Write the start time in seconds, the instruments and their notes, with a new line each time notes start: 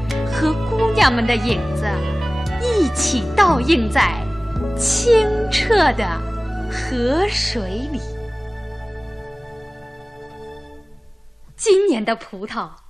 Already playing: fingered electric bass A1, reed electric piano A2 A3 C#4 G#4 B4
0.09 reed electric piano A2 A3 C#4 G#4 C#5, clean electric guitar C#4 A4, finger snap, closed hi-hat
0.33 clean electric guitar B4
0.79 clean electric guitar E4 C#5
1.01 clean electric guitar C#4 A4, kick, closed hi-hat
1.25 clean electric guitar B3 G#4
1.48 fingered electric bass D2, reed electric piano D3 A3 E4 F#4 C#5, kick, closed hi-hat
1.97 clean electric guitar E4 C#5
2.21 clean electric guitar D4 B4
2.46 clean electric guitar C#4 A4, kick, closed hi-hat
2.72 clean electric guitar A3 F#4
2.96 reed electric piano A3 D4 E4 F#4 D5, snare, closed hi-hat
3.48 fingered electric bass C#2, high tom
3.75 mid tom
4.01 fingered electric bass G#1, closed hi-hat, mid tom
4.51 reed electric piano A2 A3
4.56 fingered electric bass A1, reed electric piano B3, kick
4.60 reed electric piano G#4 C#5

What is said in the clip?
和姑娘们的影子一起倒映在清澈的河水里。今年的葡萄